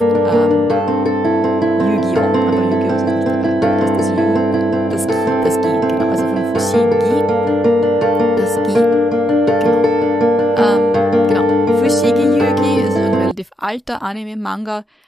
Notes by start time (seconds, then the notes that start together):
Already playing: G2 A#3 D4 A4
0.15 D4
0.32 A#3
0.51 D4
0.70 G2 A4
0.88 C4
1.06 A4
1.25 E4
1.44 C4
1.62 E4
1.80 C4
1.98 E4
2.15 G2 A4
2.34 C4
2.52 A4
2.71 E4
2.89 C4
3.07 E4
3.26 C4
3.44 E4
3.62 G2 A4
3.81 C4
3.99 A4
4.17 E4
4.35 C4
4.54 E4
4.72 C4
4.90 E4
5.08 G2 A4
5.27 C4
5.45 A4
5.64 E4
5.82 C4
6.00 E4
6.18 C4
6.36 E4
6.55 G2 A4
6.74 A#3
6.91 A4
7.10 D4
7.29 A#3
7.47 D4
7.64 A#3
7.83 D4
8.01 G2 A4
8.19 A#3
8.37 A4
8.56 D4
8.75 A#3
8.92 D4
9.11 A#3
9.29 D4
9.47 G2 A4
9.65 A#3
9.84 A4
10.01 D4
10.21 A#3
10.39 D4
10.58 A#3
10.76 D4
10.94 G2 A4
11.12 A#3
11.30 A4
11.49 D4
11.67 A#3
11.85 D4
12.04 A#3
12.22 D4
12.40 G2 A4
12.57 C4
12.77 A4
12.95 E4
13.13 C4